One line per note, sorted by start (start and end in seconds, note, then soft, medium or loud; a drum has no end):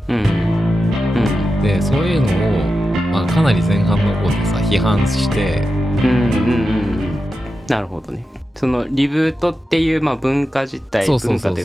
0.24 0.88 A1 medium
0.24 0.91 A2 medium
0.24 0.92 E3 loud
0.24 0.92 A3 loud
0.24 cajon bass loud
0.24 shaker medium
0.58 cajon slap soft
0.92 1.24 C2 medium
0.92 1.25 C3 medium
0.92 1.25 G3 medium
0.92 1.26 C4 loud
0.92 cajon slap soft
1.25 1.90 G1 medium
1.25 1.92 G2 medium
1.25 1.92 D3 medium
1.25 1.92 G3 medium
1.25 cajon slap loud
1.25 shaker medium
1.59 cajon slap soft
1.59 shaker soft
1.92 2.25 C2 loud
1.92 2.26 C3 medium
1.92 2.26 G3 loud
1.92 2.26 C4 loud
1.92 cajon bass medium
2.26 2.91 A1 medium
2.26 2.93 A2 medium
2.26 2.94 E3 medium
2.26 2.94 A3 loud
2.26 cajon slap medium
2.26 shaker loud
2.59 cajon slap soft
2.94 3.27 F2 medium
2.94 3.26 F3 medium
2.94 3.27 C4 loud
2.94 3.28 F4 loud
2.94 cajon slap soft
3.26 3.92 A1 medium
3.26 3.94 A2 medium
3.26 3.94 E3 medium
3.26 3.95 A3 medium
3.26 cajon slap loud
3.26 shaker medium
3.62 cajon slap soft
3.62 shaker soft
3.96 4.27 G1 medium
3.96 4.28 G2 medium
3.96 4.28 D3 medium
3.96 4.29 G3 loud
3.96 cajon slap soft
4.28 4.92 A1 medium
4.28 4.95 A2 loud
4.28 4.96 E3 loud
4.28 4.96 A3 loud
4.28 cajon bass loud
4.28 shaker medium
4.63 cajon slap soft
4.97 5.28 C2 loud
4.97 5.29 C3 medium
4.97 5.30 G3 loud
4.97 5.30 C4 loud
4.97 cajon slap soft
5.30 5.94 G1 medium
5.30 5.96 G2 medium
5.30 5.97 D3 loud
5.30 5.97 G3 loud
5.30 cajon slap loud
5.30 shaker medium
5.65 shaker soft
5.97 6.29 C2 medium
5.97 6.30 C3 medium
5.97 6.31 G3 medium
5.97 6.31 C4 loud
5.97 cajon bass medium
6.31 6.64 E2 medium
6.31 6.64 E3 loud
6.31 6.64 B3 loud
6.31 6.65 E4 loud
6.31 shaker medium
6.50 shaker soft
6.64 6.98 A1 medium
6.64 6.97 A2 medium
6.64 6.98 E3 medium
6.64 6.98 A3 loud
6.64 cajon slap soft
6.98 7.29 G1 medium
6.98 7.31 G2 medium
6.98 7.31 D3 medium
6.98 7.32 G3 loud
6.98 cajon bass medium
6.98 shaker soft
7.31 7.64 A1 medium
7.31 7.64 A2 medium
7.31 7.65 E3 medium
7.31 7.65 A3 loud
7.31 cajon slap loud
7.31 shaker medium
7.65 8.30 G1 loud
7.65 8.32 G2 medium
7.65 8.32 D3 medium
7.65 8.32 G3 loud
7.65 shaker soft
7.84 shaker soft
7.99 cajon slap soft
7.99 cajon slap medium
8.16 cajon bass medium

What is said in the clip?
ううん。うん。でそういうのを、まあ、かなり前半の方でさ批判してうんうんうんうん。なるほどね。そのリブートっていうまあ文化自体そうそうそうそう。